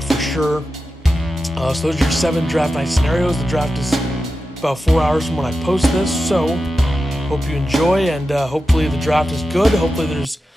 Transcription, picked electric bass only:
0, 0, Header, 1, 2, 480
1, 0, Start_track
1, 0, Tempo, 636943
1, 795, Time_signature, 6, 3, 24, 8
1, 7723, End_track
2, 0, Start_track
2, 0, Title_t, "Picked electric bass"
2, 0, Program_c, 0, 34
2, 0, Note_on_c, 0, 37, 90
2, 283, Note_off_c, 0, 37, 0
2, 796, Note_on_c, 0, 40, 88
2, 1484, Note_off_c, 0, 40, 0
2, 1513, Note_on_c, 0, 40, 95
2, 2202, Note_off_c, 0, 40, 0
2, 2237, Note_on_c, 0, 35, 92
2, 3163, Note_off_c, 0, 35, 0
2, 3678, Note_on_c, 0, 40, 88
2, 4364, Note_off_c, 0, 40, 0
2, 4395, Note_on_c, 0, 40, 87
2, 5082, Note_off_c, 0, 40, 0
2, 5114, Note_on_c, 0, 37, 91
2, 6043, Note_off_c, 0, 37, 0
2, 6549, Note_on_c, 0, 40, 85
2, 7242, Note_off_c, 0, 40, 0
2, 7272, Note_on_c, 0, 40, 92
2, 7723, Note_off_c, 0, 40, 0
2, 7723, End_track
0, 0, End_of_file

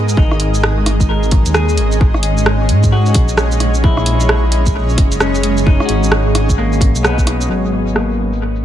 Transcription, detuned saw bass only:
0, 0, Header, 1, 2, 480
1, 0, Start_track
1, 0, Tempo, 458015
1, 181, Time_signature, 4, 2, 24, 8
1, 9059, End_track
2, 0, Start_track
2, 0, Title_t, "Detuned saw bass"
2, 0, Program_c, 0, 39
2, 0, Note_on_c, 0, 44, 86
2, 169, Note_off_c, 0, 44, 0
2, 182, Note_on_c, 0, 32, 99
2, 1130, Note_off_c, 0, 32, 0
2, 1137, Note_on_c, 0, 32, 95
2, 1509, Note_off_c, 0, 32, 0
2, 1532, Note_on_c, 0, 39, 87
2, 1862, Note_on_c, 0, 32, 98
2, 1878, Note_off_c, 0, 39, 0
2, 2829, Note_on_c, 0, 44, 101
2, 2845, Note_off_c, 0, 32, 0
2, 3303, Note_on_c, 0, 34, 99
2, 3319, Note_off_c, 0, 44, 0
2, 5211, Note_off_c, 0, 34, 0
2, 5220, Note_on_c, 0, 30, 106
2, 6071, Note_off_c, 0, 30, 0
2, 6178, Note_on_c, 0, 32, 92
2, 7281, Note_off_c, 0, 32, 0
2, 7287, Note_on_c, 0, 35, 102
2, 7848, Note_off_c, 0, 35, 0
2, 7860, Note_on_c, 0, 32, 80
2, 9059, Note_off_c, 0, 32, 0
2, 9059, End_track
0, 0, End_of_file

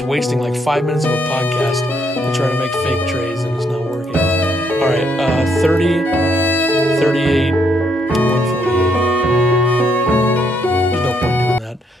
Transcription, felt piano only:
0, 0, Header, 1, 2, 480
1, 0, Start_track
1, 0, Tempo, 564972
1, 158, Time_signature, 7, 3, 24, 8
1, 9840, End_track
2, 0, Start_track
2, 0, Title_t, "Felt piano"
2, 0, Program_c, 0, 0
2, 0, Note_on_c, 0, 59, 64
2, 89, Note_off_c, 0, 59, 0
2, 152, Note_on_c, 0, 59, 76
2, 503, Note_off_c, 0, 59, 0
2, 640, Note_on_c, 0, 68, 69
2, 814, Note_off_c, 0, 68, 0
2, 880, Note_on_c, 0, 59, 66
2, 1229, Note_off_c, 0, 59, 0
2, 1359, Note_on_c, 0, 68, 64
2, 1533, Note_off_c, 0, 68, 0
2, 1603, Note_on_c, 0, 61, 68
2, 1776, Note_off_c, 0, 61, 0
2, 1836, Note_on_c, 0, 59, 75
2, 2187, Note_off_c, 0, 59, 0
2, 2327, Note_on_c, 0, 69, 64
2, 2499, Note_off_c, 0, 69, 0
2, 2560, Note_on_c, 0, 61, 66
2, 2910, Note_off_c, 0, 61, 0
2, 3043, Note_on_c, 0, 69, 56
2, 3217, Note_off_c, 0, 69, 0
2, 3279, Note_on_c, 0, 61, 62
2, 3454, Note_off_c, 0, 61, 0
2, 3517, Note_on_c, 0, 61, 80
2, 3868, Note_off_c, 0, 61, 0
2, 3990, Note_on_c, 0, 69, 71
2, 4169, Note_off_c, 0, 69, 0
2, 4241, Note_on_c, 0, 61, 61
2, 4590, Note_off_c, 0, 61, 0
2, 4720, Note_on_c, 0, 69, 65
2, 4895, Note_off_c, 0, 69, 0
2, 4966, Note_on_c, 0, 61, 70
2, 5139, Note_off_c, 0, 61, 0
2, 5200, Note_on_c, 0, 61, 77
2, 5550, Note_off_c, 0, 61, 0
2, 5679, Note_on_c, 0, 69, 70
2, 5855, Note_off_c, 0, 69, 0
2, 5925, Note_on_c, 0, 61, 69
2, 6273, Note_off_c, 0, 61, 0
2, 6398, Note_on_c, 0, 69, 65
2, 6574, Note_off_c, 0, 69, 0
2, 6632, Note_on_c, 0, 61, 67
2, 6810, Note_off_c, 0, 61, 0
2, 6877, Note_on_c, 0, 57, 77
2, 7228, Note_off_c, 0, 57, 0
2, 7356, Note_on_c, 0, 66, 73
2, 7532, Note_off_c, 0, 66, 0
2, 7599, Note_on_c, 0, 59, 71
2, 7949, Note_off_c, 0, 59, 0
2, 8084, Note_on_c, 0, 66, 67
2, 8257, Note_off_c, 0, 66, 0
2, 8322, Note_on_c, 0, 59, 72
2, 8496, Note_off_c, 0, 59, 0
2, 8550, Note_on_c, 0, 57, 76
2, 8902, Note_off_c, 0, 57, 0
2, 9035, Note_on_c, 0, 66, 67
2, 9211, Note_off_c, 0, 66, 0
2, 9277, Note_on_c, 0, 59, 67
2, 9627, Note_off_c, 0, 59, 0
2, 9761, Note_on_c, 0, 66, 66
2, 9840, Note_off_c, 0, 66, 0
2, 9840, End_track
0, 0, End_of_file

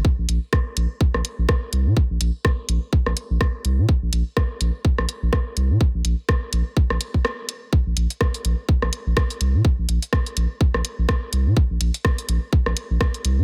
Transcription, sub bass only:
0, 0, Header, 1, 2, 480
1, 0, Start_track
1, 0, Tempo, 480000
1, 47, Time_signature, 4, 2, 24, 8
1, 13437, End_track
2, 0, Start_track
2, 0, Title_t, "Sub bass"
2, 0, Program_c, 0, 38
2, 183, Note_on_c, 0, 34, 97
2, 258, Note_off_c, 0, 34, 0
2, 286, Note_on_c, 0, 34, 93
2, 386, Note_off_c, 0, 34, 0
2, 766, Note_on_c, 0, 34, 95
2, 866, Note_off_c, 0, 34, 0
2, 1143, Note_on_c, 0, 34, 85
2, 1218, Note_off_c, 0, 34, 0
2, 1383, Note_on_c, 0, 34, 93
2, 1458, Note_off_c, 0, 34, 0
2, 1726, Note_on_c, 0, 36, 81
2, 1863, Note_on_c, 0, 46, 100
2, 1878, Note_off_c, 0, 36, 0
2, 1938, Note_off_c, 0, 46, 0
2, 2103, Note_on_c, 0, 34, 102
2, 2178, Note_off_c, 0, 34, 0
2, 2206, Note_on_c, 0, 34, 93
2, 2306, Note_off_c, 0, 34, 0
2, 2686, Note_on_c, 0, 34, 99
2, 2786, Note_off_c, 0, 34, 0
2, 3064, Note_on_c, 0, 34, 86
2, 3138, Note_off_c, 0, 34, 0
2, 3303, Note_on_c, 0, 34, 97
2, 3378, Note_off_c, 0, 34, 0
2, 3646, Note_on_c, 0, 36, 84
2, 3784, Note_on_c, 0, 46, 98
2, 3799, Note_off_c, 0, 36, 0
2, 3858, Note_off_c, 0, 46, 0
2, 4023, Note_on_c, 0, 34, 98
2, 4098, Note_off_c, 0, 34, 0
2, 4127, Note_on_c, 0, 34, 94
2, 4226, Note_off_c, 0, 34, 0
2, 4606, Note_on_c, 0, 34, 98
2, 4706, Note_off_c, 0, 34, 0
2, 4984, Note_on_c, 0, 34, 83
2, 5058, Note_off_c, 0, 34, 0
2, 5224, Note_on_c, 0, 34, 93
2, 5299, Note_off_c, 0, 34, 0
2, 5566, Note_on_c, 0, 36, 85
2, 5703, Note_on_c, 0, 46, 99
2, 5718, Note_off_c, 0, 36, 0
2, 5778, Note_off_c, 0, 46, 0
2, 5944, Note_on_c, 0, 34, 101
2, 6018, Note_off_c, 0, 34, 0
2, 6045, Note_on_c, 0, 34, 94
2, 6146, Note_off_c, 0, 34, 0
2, 6526, Note_on_c, 0, 34, 98
2, 6626, Note_off_c, 0, 34, 0
2, 6903, Note_on_c, 0, 34, 86
2, 6978, Note_off_c, 0, 34, 0
2, 7863, Note_on_c, 0, 34, 97
2, 7938, Note_off_c, 0, 34, 0
2, 7966, Note_on_c, 0, 34, 91
2, 8066, Note_off_c, 0, 34, 0
2, 8446, Note_on_c, 0, 34, 97
2, 8546, Note_off_c, 0, 34, 0
2, 8823, Note_on_c, 0, 34, 84
2, 8898, Note_off_c, 0, 34, 0
2, 9063, Note_on_c, 0, 34, 91
2, 9138, Note_off_c, 0, 34, 0
2, 9406, Note_on_c, 0, 36, 84
2, 9544, Note_on_c, 0, 46, 98
2, 9559, Note_off_c, 0, 36, 0
2, 9619, Note_off_c, 0, 46, 0
2, 9784, Note_on_c, 0, 34, 102
2, 9859, Note_off_c, 0, 34, 0
2, 9887, Note_on_c, 0, 34, 92
2, 9987, Note_off_c, 0, 34, 0
2, 10366, Note_on_c, 0, 34, 95
2, 10466, Note_off_c, 0, 34, 0
2, 10743, Note_on_c, 0, 34, 86
2, 10818, Note_off_c, 0, 34, 0
2, 10984, Note_on_c, 0, 34, 93
2, 11059, Note_off_c, 0, 34, 0
2, 11326, Note_on_c, 0, 36, 83
2, 11463, Note_on_c, 0, 46, 98
2, 11478, Note_off_c, 0, 36, 0
2, 11538, Note_off_c, 0, 46, 0
2, 11703, Note_on_c, 0, 34, 99
2, 11778, Note_off_c, 0, 34, 0
2, 11805, Note_on_c, 0, 34, 95
2, 11906, Note_off_c, 0, 34, 0
2, 12285, Note_on_c, 0, 34, 98
2, 12386, Note_off_c, 0, 34, 0
2, 12663, Note_on_c, 0, 34, 84
2, 12738, Note_off_c, 0, 34, 0
2, 12903, Note_on_c, 0, 34, 92
2, 12978, Note_off_c, 0, 34, 0
2, 13246, Note_on_c, 0, 36, 84
2, 13384, Note_on_c, 0, 46, 96
2, 13399, Note_off_c, 0, 36, 0
2, 13437, Note_off_c, 0, 46, 0
2, 13437, End_track
0, 0, End_of_file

